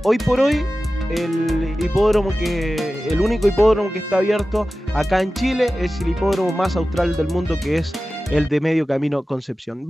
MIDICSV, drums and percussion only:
0, 0, Header, 1, 2, 480
1, 0, Start_track
1, 0, Key_signature, -3, "minor"
1, 0, Tempo, 645161
1, 1347, Time_signature, 4, 2, 24, 8
1, 6314, End_track
2, 0, Start_track
2, 0, Title_t, "Drums"
2, 27, Note_on_c, 9, 42, 56
2, 101, Note_off_c, 9, 42, 0
2, 149, Note_on_c, 9, 42, 83
2, 150, Note_on_c, 9, 38, 116
2, 153, Note_on_c, 9, 60, 57
2, 223, Note_off_c, 9, 42, 0
2, 224, Note_off_c, 9, 38, 0
2, 227, Note_off_c, 9, 60, 0
2, 269, Note_on_c, 9, 60, 71
2, 344, Note_off_c, 9, 60, 0
2, 386, Note_on_c, 9, 42, 80
2, 388, Note_on_c, 9, 36, 94
2, 460, Note_off_c, 9, 42, 0
2, 462, Note_off_c, 9, 36, 0
2, 628, Note_on_c, 9, 36, 95
2, 628, Note_on_c, 9, 42, 73
2, 702, Note_off_c, 9, 42, 0
2, 703, Note_off_c, 9, 36, 0
2, 868, Note_on_c, 9, 38, 123
2, 868, Note_on_c, 9, 42, 73
2, 942, Note_off_c, 9, 38, 0
2, 942, Note_off_c, 9, 42, 0
2, 988, Note_on_c, 9, 42, 57
2, 1063, Note_off_c, 9, 42, 0
2, 1106, Note_on_c, 9, 42, 74
2, 1111, Note_on_c, 9, 60, 75
2, 1111, Note_on_c, 9, 61, 76
2, 1181, Note_off_c, 9, 42, 0
2, 1186, Note_off_c, 9, 60, 0
2, 1186, Note_off_c, 9, 61, 0
2, 1347, Note_on_c, 9, 36, 112
2, 1347, Note_on_c, 9, 42, 74
2, 1349, Note_on_c, 9, 60, 81
2, 1421, Note_off_c, 9, 42, 0
2, 1422, Note_off_c, 9, 36, 0
2, 1423, Note_off_c, 9, 60, 0
2, 1468, Note_on_c, 9, 42, 56
2, 1542, Note_off_c, 9, 42, 0
2, 1586, Note_on_c, 9, 42, 80
2, 1661, Note_off_c, 9, 42, 0
2, 1707, Note_on_c, 9, 36, 104
2, 1781, Note_off_c, 9, 36, 0
2, 1827, Note_on_c, 9, 42, 86
2, 1829, Note_on_c, 9, 38, 118
2, 1901, Note_off_c, 9, 42, 0
2, 1904, Note_off_c, 9, 38, 0
2, 1945, Note_on_c, 9, 42, 56
2, 2020, Note_off_c, 9, 42, 0
2, 2068, Note_on_c, 9, 42, 78
2, 2069, Note_on_c, 9, 38, 116
2, 2073, Note_on_c, 9, 60, 54
2, 2142, Note_off_c, 9, 42, 0
2, 2143, Note_off_c, 9, 38, 0
2, 2148, Note_off_c, 9, 60, 0
2, 2190, Note_on_c, 9, 60, 69
2, 2264, Note_off_c, 9, 60, 0
2, 2306, Note_on_c, 9, 42, 77
2, 2308, Note_on_c, 9, 36, 97
2, 2380, Note_off_c, 9, 42, 0
2, 2382, Note_off_c, 9, 36, 0
2, 2427, Note_on_c, 9, 42, 49
2, 2502, Note_off_c, 9, 42, 0
2, 2548, Note_on_c, 9, 42, 72
2, 2622, Note_off_c, 9, 42, 0
2, 2665, Note_on_c, 9, 60, 86
2, 2739, Note_off_c, 9, 60, 0
2, 3267, Note_on_c, 9, 36, 111
2, 3267, Note_on_c, 9, 42, 77
2, 3269, Note_on_c, 9, 60, 80
2, 3341, Note_off_c, 9, 42, 0
2, 3342, Note_off_c, 9, 36, 0
2, 3344, Note_off_c, 9, 60, 0
2, 3388, Note_on_c, 9, 42, 55
2, 3392, Note_on_c, 9, 60, 69
2, 3463, Note_off_c, 9, 42, 0
2, 3466, Note_off_c, 9, 60, 0
2, 3507, Note_on_c, 9, 42, 80
2, 3581, Note_off_c, 9, 42, 0
2, 3627, Note_on_c, 9, 36, 105
2, 3701, Note_off_c, 9, 36, 0
2, 3746, Note_on_c, 9, 42, 86
2, 3821, Note_off_c, 9, 42, 0
2, 3866, Note_on_c, 9, 42, 57
2, 3940, Note_off_c, 9, 42, 0
2, 3988, Note_on_c, 9, 42, 78
2, 3989, Note_on_c, 9, 38, 120
2, 3993, Note_on_c, 9, 60, 56
2, 4063, Note_off_c, 9, 42, 0
2, 4064, Note_off_c, 9, 38, 0
2, 4068, Note_off_c, 9, 60, 0
2, 4110, Note_on_c, 9, 60, 72
2, 4185, Note_off_c, 9, 60, 0
2, 4226, Note_on_c, 9, 42, 75
2, 4228, Note_on_c, 9, 36, 99
2, 4300, Note_off_c, 9, 42, 0
2, 4302, Note_off_c, 9, 36, 0
2, 4468, Note_on_c, 9, 36, 96
2, 4468, Note_on_c, 9, 42, 70
2, 4542, Note_off_c, 9, 36, 0
2, 4542, Note_off_c, 9, 42, 0
2, 4707, Note_on_c, 9, 38, 126
2, 4707, Note_on_c, 9, 42, 73
2, 4781, Note_off_c, 9, 38, 0
2, 4782, Note_off_c, 9, 42, 0
2, 4828, Note_on_c, 9, 42, 56
2, 4903, Note_off_c, 9, 42, 0
2, 4947, Note_on_c, 9, 42, 77
2, 4952, Note_on_c, 9, 60, 77
2, 4952, Note_on_c, 9, 61, 80
2, 5021, Note_off_c, 9, 42, 0
2, 5027, Note_off_c, 9, 60, 0
2, 5027, Note_off_c, 9, 61, 0
2, 5188, Note_on_c, 9, 36, 115
2, 5188, Note_on_c, 9, 42, 76
2, 5189, Note_on_c, 9, 60, 79
2, 5262, Note_off_c, 9, 36, 0
2, 5263, Note_off_c, 9, 42, 0
2, 5263, Note_off_c, 9, 60, 0
2, 5309, Note_on_c, 9, 42, 56
2, 5311, Note_on_c, 9, 60, 69
2, 5384, Note_off_c, 9, 42, 0
2, 5386, Note_off_c, 9, 60, 0
2, 5428, Note_on_c, 9, 42, 80
2, 5502, Note_off_c, 9, 42, 0
2, 5547, Note_on_c, 9, 36, 104
2, 5621, Note_off_c, 9, 36, 0
2, 5667, Note_on_c, 9, 42, 83
2, 5670, Note_on_c, 9, 38, 124
2, 5742, Note_off_c, 9, 42, 0
2, 5744, Note_off_c, 9, 38, 0
2, 5787, Note_on_c, 9, 42, 54
2, 5861, Note_off_c, 9, 42, 0
2, 5910, Note_on_c, 9, 38, 116
2, 5910, Note_on_c, 9, 42, 85
2, 5913, Note_on_c, 9, 60, 59
2, 5984, Note_off_c, 9, 42, 0
2, 5985, Note_off_c, 9, 38, 0
2, 5987, Note_off_c, 9, 60, 0
2, 6030, Note_on_c, 9, 60, 71
2, 6104, Note_off_c, 9, 60, 0
2, 6147, Note_on_c, 9, 42, 77
2, 6148, Note_on_c, 9, 36, 98
2, 6221, Note_off_c, 9, 42, 0
2, 6222, Note_off_c, 9, 36, 0
2, 6314, End_track
0, 0, End_of_file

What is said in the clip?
Hoy por hoy, el hipódromo que, el único hipódromo que está abierto acá en Chile es el hipódromo más austral del mundo, que es el de Medio Camino Concepción.